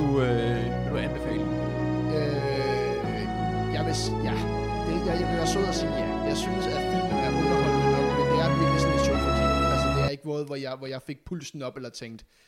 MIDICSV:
0, 0, Header, 1, 11, 480
1, 0, Start_track
1, 0, Tempo, 701754
1, 631, Time_signature, 3, 2, 24, 8
1, 2079, Tempo, 674916
1, 5439, Tempo, 688863
1, 7055, End_track
2, 0, Start_track
2, 0, Title_t, "Flute"
2, 0, Program_c, 0, 73
2, 0, Note_on_c, 0, 80, 59
2, 144, Note_on_c, 0, 78, 57
2, 154, Note_off_c, 0, 80, 0
2, 618, Note_off_c, 0, 78, 0
2, 622, Note_on_c, 0, 75, 71
2, 1592, Note_on_c, 0, 80, 78
2, 1603, Note_off_c, 0, 75, 0
2, 2066, Note_off_c, 0, 80, 0
2, 2070, Note_on_c, 0, 78, 69
2, 2798, Note_on_c, 0, 81, 76
2, 2808, Note_off_c, 0, 78, 0
2, 3048, Note_on_c, 0, 80, 85
2, 3059, Note_off_c, 0, 81, 0
2, 3362, Note_off_c, 0, 80, 0
2, 3532, Note_on_c, 0, 78, 81
2, 3983, Note_off_c, 0, 78, 0
2, 4004, Note_on_c, 0, 76, 94
2, 4479, Note_on_c, 0, 78, 88
2, 4490, Note_off_c, 0, 76, 0
2, 4960, Note_off_c, 0, 78, 0
2, 4964, Note_on_c, 0, 80, 98
2, 5678, Note_on_c, 0, 83, 102
2, 5688, Note_off_c, 0, 80, 0
2, 5908, Note_off_c, 0, 83, 0
2, 5912, Note_on_c, 0, 85, 99
2, 6381, Note_on_c, 0, 88, 102
2, 6392, Note_off_c, 0, 85, 0
2, 7055, Note_off_c, 0, 88, 0
2, 7055, End_track
3, 0, Start_track
3, 0, Title_t, "Violin section"
3, 0, Program_c, 1, 48
3, 0, Note_on_c, 1, 80, 67
3, 154, Note_off_c, 1, 80, 0
3, 156, Note_on_c, 1, 78, 60
3, 628, Note_on_c, 1, 75, 67
3, 631, Note_off_c, 1, 78, 0
3, 1585, Note_off_c, 1, 75, 0
3, 1604, Note_on_c, 1, 80, 80
3, 2074, Note_on_c, 1, 78, 70
3, 2079, Note_off_c, 1, 80, 0
3, 2789, Note_off_c, 1, 78, 0
3, 2803, Note_on_c, 1, 81, 69
3, 3047, Note_off_c, 1, 81, 0
3, 3050, Note_on_c, 1, 80, 81
3, 3522, Note_off_c, 1, 80, 0
3, 3529, Note_on_c, 1, 78, 85
3, 4009, Note_on_c, 1, 76, 81
3, 4010, Note_off_c, 1, 78, 0
3, 4487, Note_off_c, 1, 76, 0
3, 4488, Note_on_c, 1, 78, 98
3, 4962, Note_on_c, 1, 80, 107
3, 4965, Note_off_c, 1, 78, 0
3, 5660, Note_off_c, 1, 80, 0
3, 5677, Note_on_c, 1, 83, 92
3, 5913, Note_on_c, 1, 85, 103
3, 5916, Note_off_c, 1, 83, 0
3, 6390, Note_off_c, 1, 85, 0
3, 6396, Note_on_c, 1, 88, 112
3, 7055, Note_off_c, 1, 88, 0
3, 7055, End_track
4, 0, Start_track
4, 0, Title_t, "Violin section"
4, 0, Program_c, 2, 48
4, 0, Note_on_c, 2, 80, 62
4, 153, Note_on_c, 2, 78, 63
4, 157, Note_off_c, 2, 80, 0
4, 626, Note_on_c, 2, 75, 73
4, 630, Note_off_c, 2, 78, 0
4, 1584, Note_off_c, 2, 75, 0
4, 1603, Note_on_c, 2, 80, 90
4, 2079, Note_off_c, 2, 80, 0
4, 2079, Note_on_c, 2, 78, 70
4, 2792, Note_off_c, 2, 78, 0
4, 2810, Note_on_c, 2, 81, 81
4, 3050, Note_off_c, 2, 81, 0
4, 3051, Note_on_c, 2, 80, 88
4, 3530, Note_on_c, 2, 78, 88
4, 3532, Note_off_c, 2, 80, 0
4, 4011, Note_off_c, 2, 78, 0
4, 4017, Note_on_c, 2, 76, 85
4, 4487, Note_on_c, 2, 78, 103
4, 4491, Note_off_c, 2, 76, 0
4, 4964, Note_off_c, 2, 78, 0
4, 4967, Note_on_c, 2, 80, 101
4, 5677, Note_off_c, 2, 80, 0
4, 5681, Note_on_c, 2, 83, 96
4, 5913, Note_off_c, 2, 83, 0
4, 5924, Note_on_c, 2, 85, 110
4, 6386, Note_off_c, 2, 85, 0
4, 6400, Note_on_c, 2, 88, 107
4, 7055, Note_off_c, 2, 88, 0
4, 7055, End_track
5, 0, Start_track
5, 0, Title_t, "Clarinet"
5, 0, Program_c, 3, 71
5, 0, Note_on_c, 3, 68, 59
5, 156, Note_on_c, 3, 66, 66
5, 166, Note_off_c, 3, 68, 0
5, 637, Note_on_c, 3, 63, 80
5, 647, Note_off_c, 3, 66, 0
5, 1604, Note_on_c, 3, 68, 75
5, 1614, Note_off_c, 3, 63, 0
5, 2079, Note_off_c, 3, 68, 0
5, 2088, Note_on_c, 3, 66, 62
5, 2808, Note_on_c, 3, 69, 65
5, 2818, Note_off_c, 3, 66, 0
5, 3053, Note_on_c, 3, 68, 77
5, 3064, Note_off_c, 3, 69, 0
5, 3364, Note_off_c, 3, 68, 0
5, 3529, Note_on_c, 3, 66, 89
5, 4011, Note_on_c, 3, 64, 94
5, 4022, Note_off_c, 3, 66, 0
5, 4483, Note_on_c, 3, 66, 90
5, 4494, Note_off_c, 3, 64, 0
5, 4962, Note_off_c, 3, 66, 0
5, 4974, Note_on_c, 3, 68, 107
5, 5675, Note_on_c, 3, 71, 87
5, 5685, Note_off_c, 3, 68, 0
5, 5917, Note_on_c, 3, 73, 106
5, 5928, Note_off_c, 3, 71, 0
5, 6397, Note_on_c, 3, 76, 111
5, 6407, Note_off_c, 3, 73, 0
5, 7055, Note_off_c, 3, 76, 0
5, 7055, End_track
6, 0, Start_track
6, 0, Title_t, "Viola section"
6, 0, Program_c, 4, 48
6, 0, Note_on_c, 4, 68, 65
6, 151, Note_on_c, 4, 66, 77
6, 152, Note_off_c, 4, 68, 0
6, 626, Note_on_c, 4, 63, 83
6, 629, Note_off_c, 4, 66, 0
6, 1603, Note_off_c, 4, 63, 0
6, 1604, Note_on_c, 4, 68, 97
6, 2070, Note_off_c, 4, 68, 0
6, 2074, Note_on_c, 4, 66, 85
6, 2800, Note_on_c, 4, 69, 91
6, 2803, Note_off_c, 4, 66, 0
6, 3043, Note_on_c, 4, 68, 103
6, 3045, Note_off_c, 4, 69, 0
6, 3528, Note_off_c, 4, 68, 0
6, 3530, Note_on_c, 4, 66, 114
6, 4001, Note_off_c, 4, 66, 0
6, 4018, Note_on_c, 4, 64, 95
6, 4491, Note_off_c, 4, 64, 0
6, 4495, Note_on_c, 4, 66, 111
6, 4958, Note_off_c, 4, 66, 0
6, 4973, Note_on_c, 4, 68, 127
6, 5666, Note_off_c, 4, 68, 0
6, 5673, Note_on_c, 4, 71, 117
6, 5914, Note_off_c, 4, 71, 0
6, 5916, Note_on_c, 4, 73, 118
6, 6391, Note_on_c, 4, 76, 120
6, 6392, Note_off_c, 4, 73, 0
6, 7055, Note_off_c, 4, 76, 0
6, 7055, End_track
7, 0, Start_track
7, 0, Title_t, "Harp"
7, 0, Program_c, 5, 46
7, 0, Note_on_c, 5, 47, 55
7, 0, Note_on_c, 5, 54, 40
7, 0, Note_on_c, 5, 59, 33
7, 0, Note_on_c, 5, 61, 39
7, 0, Note_on_c, 5, 66, 46
7, 0, Note_on_c, 5, 71, 39
7, 0, Note_on_c, 5, 83, 49
7, 34, Note_on_c, 5, 73, 42
7, 139, Note_off_c, 5, 71, 0
7, 147, Note_on_c, 5, 71, 48
7, 260, Note_off_c, 5, 54, 0
7, 268, Note_on_c, 5, 54, 46
7, 378, Note_off_c, 5, 59, 0
7, 386, Note_on_c, 5, 59, 42
7, 496, Note_off_c, 5, 54, 0
7, 504, Note_on_c, 5, 54, 40
7, 618, Note_off_c, 5, 47, 0
7, 626, Note_on_c, 5, 47, 64
7, 736, Note_off_c, 5, 59, 0
7, 744, Note_on_c, 5, 59, 45
7, 855, Note_off_c, 5, 61, 0
7, 863, Note_on_c, 5, 61, 44
7, 973, Note_off_c, 5, 71, 0
7, 981, Note_on_c, 5, 71, 44
7, 1097, Note_off_c, 5, 66, 0
7, 1105, Note_on_c, 5, 66, 51
7, 1217, Note_off_c, 5, 73, 0
7, 1225, Note_on_c, 5, 73, 52
7, 1339, Note_off_c, 5, 83, 0
7, 1348, Note_on_c, 5, 83, 56
7, 1467, Note_off_c, 5, 73, 0
7, 1475, Note_on_c, 5, 73, 52
7, 1591, Note_off_c, 5, 71, 0
7, 1599, Note_on_c, 5, 71, 53
7, 1707, Note_off_c, 5, 54, 0
7, 1715, Note_on_c, 5, 54, 44
7, 1831, Note_off_c, 5, 59, 0
7, 1839, Note_on_c, 5, 59, 44
7, 1946, Note_off_c, 5, 54, 0
7, 1954, Note_on_c, 5, 54, 42
7, 2071, Note_on_c, 5, 45, 72
7, 2095, Note_off_c, 5, 83, 0
7, 2096, Note_off_c, 5, 59, 0
7, 2096, Note_off_c, 5, 71, 0
7, 2097, Note_off_c, 5, 47, 0
7, 2188, Note_off_c, 5, 54, 0
7, 2197, Note_on_c, 5, 54, 51
7, 2324, Note_on_c, 5, 64, 50
7, 2433, Note_off_c, 5, 73, 0
7, 2441, Note_on_c, 5, 73, 55
7, 2557, Note_off_c, 5, 66, 0
7, 2566, Note_on_c, 5, 66, 50
7, 2688, Note_on_c, 5, 76, 49
7, 2810, Note_on_c, 5, 85, 64
7, 2924, Note_off_c, 5, 76, 0
7, 2933, Note_on_c, 5, 76, 53
7, 3043, Note_off_c, 5, 73, 0
7, 3051, Note_on_c, 5, 73, 63
7, 3164, Note_off_c, 5, 54, 0
7, 3172, Note_on_c, 5, 54, 56
7, 3295, Note_on_c, 5, 52, 47
7, 3411, Note_off_c, 5, 54, 0
7, 3420, Note_on_c, 5, 54, 48
7, 3530, Note_off_c, 5, 45, 0
7, 3539, Note_on_c, 5, 45, 71
7, 3588, Note_off_c, 5, 61, 0
7, 3652, Note_off_c, 5, 52, 0
7, 3771, Note_off_c, 5, 64, 0
7, 3780, Note_on_c, 5, 64, 57
7, 3889, Note_off_c, 5, 73, 0
7, 3897, Note_on_c, 5, 73, 57
7, 4003, Note_off_c, 5, 66, 0
7, 4012, Note_on_c, 5, 66, 63
7, 4130, Note_off_c, 5, 76, 0
7, 4138, Note_on_c, 5, 76, 66
7, 4246, Note_off_c, 5, 85, 0
7, 4254, Note_on_c, 5, 85, 71
7, 4364, Note_off_c, 5, 76, 0
7, 4372, Note_on_c, 5, 76, 60
7, 4481, Note_off_c, 5, 73, 0
7, 4489, Note_on_c, 5, 73, 66
7, 4604, Note_off_c, 5, 54, 0
7, 4613, Note_on_c, 5, 54, 61
7, 4729, Note_on_c, 5, 52, 60
7, 4846, Note_off_c, 5, 54, 0
7, 4854, Note_on_c, 5, 54, 61
7, 4971, Note_on_c, 5, 49, 80
7, 4984, Note_off_c, 5, 66, 0
7, 4985, Note_off_c, 5, 52, 0
7, 4988, Note_off_c, 5, 45, 0
7, 4988, Note_off_c, 5, 54, 0
7, 5093, Note_on_c, 5, 59, 68
7, 5205, Note_off_c, 5, 64, 0
7, 5214, Note_on_c, 5, 64, 65
7, 5323, Note_off_c, 5, 73, 0
7, 5332, Note_on_c, 5, 73, 64
7, 5450, Note_on_c, 5, 71, 62
7, 5559, Note_off_c, 5, 76, 0
7, 5567, Note_on_c, 5, 76, 67
7, 5679, Note_off_c, 5, 85, 0
7, 5687, Note_on_c, 5, 85, 78
7, 5796, Note_off_c, 5, 76, 0
7, 5804, Note_on_c, 5, 76, 63
7, 5920, Note_off_c, 5, 73, 0
7, 5929, Note_on_c, 5, 73, 72
7, 6040, Note_off_c, 5, 59, 0
7, 6049, Note_on_c, 5, 59, 66
7, 6160, Note_on_c, 5, 56, 61
7, 6272, Note_off_c, 5, 59, 0
7, 6280, Note_on_c, 5, 59, 61
7, 6395, Note_off_c, 5, 49, 0
7, 6403, Note_on_c, 5, 49, 85
7, 6512, Note_off_c, 5, 56, 0
7, 6521, Note_on_c, 5, 56, 63
7, 6636, Note_off_c, 5, 64, 0
7, 6644, Note_on_c, 5, 64, 64
7, 6755, Note_off_c, 5, 73, 0
7, 6763, Note_on_c, 5, 73, 66
7, 6878, Note_off_c, 5, 71, 0
7, 6887, Note_on_c, 5, 71, 65
7, 7001, Note_off_c, 5, 76, 0
7, 7009, Note_on_c, 5, 76, 68
7, 7055, Note_off_c, 5, 49, 0
7, 7055, Note_off_c, 5, 56, 0
7, 7055, Note_off_c, 5, 59, 0
7, 7055, Note_off_c, 5, 64, 0
7, 7055, Note_off_c, 5, 71, 0
7, 7055, Note_off_c, 5, 73, 0
7, 7055, Note_off_c, 5, 76, 0
7, 7055, Note_off_c, 5, 85, 0
7, 7055, End_track
8, 0, Start_track
8, 0, Title_t, "Grand piano"
8, 0, Program_c, 6, 0
8, 0, Control_c, 6, 64, 127
8, 0, Note_on_c, 6, 35, 56
8, 0, Note_on_c, 6, 52, 35
8, 0, Note_on_c, 6, 54, 43
8, 0, Note_on_c, 6, 56, 40
8, 0, Note_on_c, 6, 66, 40
8, 35, Note_off_c, 6, 54, 0
8, 35, Note_on_c, 6, 54, 39
8, 109, Note_off_c, 6, 66, 0
8, 156, Note_on_c, 6, 61, 44
8, 225, Note_off_c, 6, 54, 0
8, 270, Note_on_c, 6, 73, 45
8, 345, Note_off_c, 6, 61, 0
8, 388, Note_on_c, 6, 75, 36
8, 463, Note_off_c, 6, 73, 0
8, 505, Note_on_c, 6, 73, 43
8, 510, Note_off_c, 6, 75, 0
8, 603, Note_off_c, 6, 35, 0
8, 625, Note_on_c, 6, 35, 54
8, 644, Control_c, 6, 64, 0
8, 649, Note_off_c, 6, 56, 0
8, 650, Note_off_c, 6, 52, 0
8, 699, Note_off_c, 6, 73, 0
8, 742, Note_on_c, 6, 54, 42
8, 753, Control_c, 6, 64, 127
8, 863, Note_on_c, 6, 52, 40
8, 936, Note_off_c, 6, 54, 0
8, 980, Note_on_c, 6, 54, 42
8, 985, Note_off_c, 6, 52, 0
8, 1101, Note_on_c, 6, 56, 42
8, 1177, Note_off_c, 6, 54, 0
8, 1227, Note_off_c, 6, 56, 0
8, 1227, Note_on_c, 6, 54, 46
8, 1354, Note_on_c, 6, 66, 42
8, 1430, Note_off_c, 6, 54, 0
8, 1477, Note_on_c, 6, 54, 44
8, 1555, Note_off_c, 6, 66, 0
8, 1609, Note_on_c, 6, 61, 48
8, 1676, Note_off_c, 6, 54, 0
8, 1730, Note_on_c, 6, 73, 44
8, 1800, Note_off_c, 6, 61, 0
8, 1846, Note_on_c, 6, 75, 38
8, 1918, Note_off_c, 6, 73, 0
8, 1962, Note_on_c, 6, 73, 50
8, 1963, Note_off_c, 6, 75, 0
8, 2050, Note_off_c, 6, 35, 0
8, 2077, Note_on_c, 6, 33, 66
8, 2079, Note_off_c, 6, 73, 0
8, 2093, Control_c, 6, 64, 0
8, 2193, Control_c, 6, 64, 127
8, 2206, Note_on_c, 6, 54, 44
8, 2319, Note_on_c, 6, 52, 42
8, 2398, Note_off_c, 6, 54, 0
8, 2442, Note_off_c, 6, 52, 0
8, 2448, Note_on_c, 6, 54, 47
8, 2565, Note_on_c, 6, 56, 40
8, 2639, Note_off_c, 6, 54, 0
8, 2686, Note_off_c, 6, 56, 0
8, 2687, Note_on_c, 6, 54, 54
8, 2810, Note_on_c, 6, 66, 45
8, 2880, Note_off_c, 6, 54, 0
8, 2928, Note_on_c, 6, 54, 49
8, 3002, Note_off_c, 6, 66, 0
8, 3041, Note_on_c, 6, 64, 56
8, 3121, Note_off_c, 6, 54, 0
8, 3165, Note_on_c, 6, 73, 53
8, 3238, Note_off_c, 6, 64, 0
8, 3288, Note_on_c, 6, 75, 50
8, 3360, Note_off_c, 6, 73, 0
8, 3409, Note_on_c, 6, 73, 49
8, 3410, Note_off_c, 6, 75, 0
8, 3501, Note_off_c, 6, 33, 0
8, 3523, Note_on_c, 6, 33, 63
8, 3543, Control_c, 6, 64, 0
8, 3602, Note_off_c, 6, 73, 0
8, 3643, Note_on_c, 6, 54, 57
8, 3664, Control_c, 6, 64, 127
8, 3762, Note_on_c, 6, 52, 53
8, 3839, Note_off_c, 6, 54, 0
8, 3884, Note_on_c, 6, 54, 52
8, 3887, Note_off_c, 6, 52, 0
8, 4005, Note_on_c, 6, 56, 53
8, 4079, Note_off_c, 6, 54, 0
8, 4125, Note_on_c, 6, 54, 64
8, 4128, Note_off_c, 6, 56, 0
8, 4247, Note_on_c, 6, 66, 60
8, 4319, Note_off_c, 6, 54, 0
8, 4369, Note_on_c, 6, 54, 61
8, 4439, Note_off_c, 6, 66, 0
8, 4485, Note_on_c, 6, 64, 56
8, 4559, Note_off_c, 6, 54, 0
8, 4606, Note_on_c, 6, 73, 59
8, 4677, Note_off_c, 6, 64, 0
8, 4733, Note_on_c, 6, 75, 59
8, 4797, Note_off_c, 6, 73, 0
8, 4849, Note_off_c, 6, 75, 0
8, 4849, Note_on_c, 6, 73, 59
8, 4932, Note_off_c, 6, 33, 0
8, 4966, Note_off_c, 6, 73, 0
8, 4973, Note_on_c, 6, 37, 74
8, 4977, Control_c, 6, 64, 0
8, 5086, Note_on_c, 6, 59, 59
8, 5094, Control_c, 6, 64, 127
8, 5203, Note_on_c, 6, 57, 56
8, 5274, Note_off_c, 6, 59, 0
8, 5321, Note_off_c, 6, 57, 0
8, 5325, Note_on_c, 6, 59, 61
8, 5442, Note_on_c, 6, 61, 58
8, 5512, Note_off_c, 6, 59, 0
8, 5558, Note_off_c, 6, 61, 0
8, 5561, Note_on_c, 6, 59, 68
8, 5681, Note_on_c, 6, 71, 55
8, 5749, Note_off_c, 6, 59, 0
8, 5801, Note_on_c, 6, 59, 69
8, 5869, Note_off_c, 6, 71, 0
8, 5925, Note_on_c, 6, 64, 68
8, 5989, Note_off_c, 6, 59, 0
8, 6038, Note_on_c, 6, 73, 65
8, 6111, Note_off_c, 6, 64, 0
8, 6159, Note_on_c, 6, 75, 55
8, 6226, Note_off_c, 6, 73, 0
8, 6275, Note_off_c, 6, 75, 0
8, 6281, Note_on_c, 6, 73, 66
8, 6367, Note_off_c, 6, 37, 0
8, 6395, Note_on_c, 6, 37, 84
8, 6405, Control_c, 6, 64, 0
8, 6468, Note_off_c, 6, 73, 0
8, 6515, Note_on_c, 6, 59, 64
8, 6532, Control_c, 6, 64, 127
8, 6633, Note_on_c, 6, 57, 59
8, 6708, Note_off_c, 6, 59, 0
8, 6750, Note_on_c, 6, 59, 61
8, 6755, Note_off_c, 6, 57, 0
8, 6869, Note_on_c, 6, 61, 55
8, 6947, Note_off_c, 6, 59, 0
8, 6994, Note_off_c, 6, 61, 0
8, 6996, Note_on_c, 6, 59, 64
8, 7055, Note_off_c, 6, 37, 0
8, 7055, Note_off_c, 6, 59, 0
8, 7055, End_track
9, 0, Start_track
9, 0, Title_t, "French horn section"
9, 0, Program_c, 7, 60
9, 0, Note_on_c, 7, 54, 47
9, 0, Note_on_c, 7, 61, 49
9, 2051, Note_off_c, 7, 54, 0
9, 2051, Note_off_c, 7, 61, 0
9, 2077, Note_on_c, 7, 52, 59
9, 2077, Note_on_c, 7, 61, 67
9, 4845, Note_off_c, 7, 52, 0
9, 4845, Note_off_c, 7, 61, 0
9, 4966, Note_on_c, 7, 61, 72
9, 4967, Note_on_c, 7, 52, 68
9, 7055, Note_off_c, 7, 52, 0
9, 7055, Note_off_c, 7, 61, 0
9, 7055, End_track
10, 0, Start_track
10, 0, Title_t, "Cello section"
10, 0, Program_c, 8, 48
10, 0, Note_on_c, 8, 47, 60
10, 2050, Note_off_c, 8, 47, 0
10, 2081, Note_on_c, 8, 45, 66
10, 4965, Note_off_c, 8, 45, 0
10, 4969, Note_on_c, 8, 49, 88
10, 7055, Note_off_c, 8, 49, 0
10, 7055, End_track
11, 0, Start_track
11, 0, Title_t, "Double bass section"
11, 0, Program_c, 10, 48
11, 0, Note_on_c, 10, 35, 60
11, 2049, Note_off_c, 10, 35, 0
11, 2078, Note_on_c, 10, 33, 74
11, 4964, Note_off_c, 10, 33, 0
11, 4967, Note_on_c, 10, 37, 90
11, 7055, Note_off_c, 10, 37, 0
11, 7055, End_track
0, 0, End_of_file